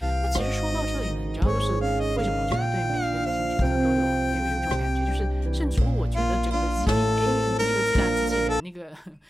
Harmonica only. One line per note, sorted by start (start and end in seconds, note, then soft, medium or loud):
0.01 0.40 F5 medium
0.39 1.18 D#5 medium
1.46 1.78 C#5 medium
1.81 2.02 F5 medium
2.00 2.18 D#5 medium
2.17 2.52 F5 medium
2.53 3.03 G5 medium
3.03 3.26 F5 medium
3.26 3.65 F5 medium
3.63 5.43 G5 medium
6.15 6.49 F4 medium
6.52 6.85 F4 medium
6.86 7.55 A4 loud
7.59 8.27 A#4 loud
8.30 8.47 A#4 loud
8.49 8.60 A4 medium